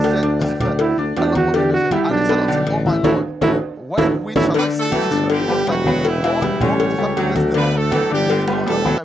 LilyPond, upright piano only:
\new Staff \with { instrumentName = "Upright piano" } { \time 4/4 \key d \major \tempo 4 = 160 <a a' a''>8 <d' d'' d'''>4 <d' d'' d'''>4 <d' d'' d'''>8 <d' d'' d'''>4 | <d d' d''>4 <g g' g''>4 <b b' b''>8 <d d' d''>4 <e e' e''>8 | <fis' a' cis''>8 r8 <fis' a' cis''>8 r4 <fis' a' cis''>8 r8 <fis' a' cis''>8 | <d d' d''>4 <fis fis' a'>8 <d d' d''>4 <g g' b'>8 <g g' b'>8 <b b' g''>8~ |
<b b' g''>8 <e e' e''>8 <g g' b'>8 <g g' a'>4 <g g' a'>4 <fis fis' a'>8 | <d d' d''>4 <fis fis' a'>8 <d d' d''>4 <g g' b'>8 <g g' b'>8 <b b' g''>8 | }